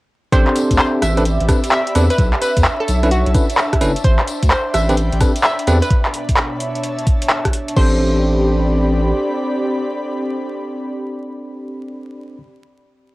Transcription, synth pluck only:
0.32 0.68 C5 loud
0.79 0.97 C5 loud
1.02 1.27 E5 medium
1.72 1.97 E5 medium
2.10 2.34 B4 loud
2.42 2.66 B4 medium
2.80 3.04 A4 medium
3.11 3.47 F#4 loud
4.04 4.40 C5 loud
4.51 4.69 C5 medium
4.74 4.99 E5 loud
5.44 5.69 E5 medium
5.82 5.90 B4 medium
7.76 12.37 C5 loud

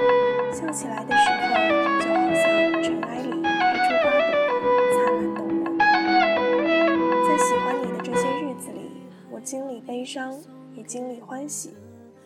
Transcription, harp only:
0.00 1.10 C#2 medium
0.00 1.09 C#3 medium
0.00 1.47 A3 soft
0.00 0.24 B3 medium
0.00 2.08 F#4 medium
0.24 0.52 B3 soft
0.24 0.53 C#4 medium
0.24 0.54 A4 medium
0.53 0.81 B3 soft
0.53 0.81 C#4 soft
0.53 0.82 A4 medium
0.81 2.57 B3 medium
0.81 1.39 C#4 soft
0.81 1.47 A4 medium
1.10 2.33 C#2 medium
1.10 2.33 C#3 medium
1.40 1.68 C#4 medium
1.40 1.69 E4 soft
1.40 1.69 G#4 medium
1.69 1.97 C#4 soft
1.69 1.98 E4 soft
1.69 1.98 G#4 soft
1.98 3.80 C#4 medium
1.98 2.57 E4 medium
1.98 2.57 G#4 medium
2.28 3.50 E1 medium
2.28 3.50 E2 medium
2.57 2.86 B3 soft
2.57 2.87 E4 soft
2.57 2.87 G#4 medium
2.87 3.15 B3 soft
2.87 3.16 E4 soft
2.87 3.17 G#4 medium
3.16 3.73 B3 medium
3.16 4.91 E4 medium
3.16 5.44 G#4 medium
3.45 4.67 B1 medium
3.45 4.67 B2 medium
3.73 4.03 B3 soft
3.73 4.03 D4 soft
3.73 4.04 F#4 soft
4.04 4.32 B3 soft
4.04 4.32 D4 soft
4.04 4.33 F#4 medium
4.32 6.08 B3 medium
4.32 4.67 D4 soft
4.32 6.77 F#4 medium
4.61 5.84 C#2 medium
4.61 5.84 C#3 medium
4.91 5.19 G#3 medium
4.91 5.20 C#4 soft
4.91 5.21 E4 soft
5.20 5.49 G#3 soft
5.20 5.49 C#4 soft
5.20 5.50 E4 medium
5.50 5.84 G#3 medium
5.50 7.32 C#4 medium
5.50 6.08 E4 medium
5.79 7.01 E1 medium
5.79 7.01 E2 medium
6.08 6.37 G#3 soft
6.08 6.38 B3 soft
6.08 6.39 E4 medium
6.38 6.65 G#3 soft
6.38 6.66 B3 soft
6.38 6.67 E4 medium
6.66 7.01 G#3 soft
6.66 7.26 B3 soft
6.66 9.28 E4 medium
6.96 8.11 B1 medium
6.96 8.18 B2 medium
7.25 7.53 F#3 soft
7.25 7.54 B3 soft
7.25 7.54 D4 soft
7.54 7.82 F#3 soft
7.54 7.83 B3 soft
7.54 7.83 D4 medium
7.83 8.12 F#3 medium
7.83 8.12 B3 soft
7.83 8.12 D4 medium
8.12 8.27 B1 medium
8.12 8.27 F#2 medium
8.12 8.28 D3 medium
8.12 8.28 F#3 soft
8.12 8.28 B3 soft
8.12 8.28 F#4 medium

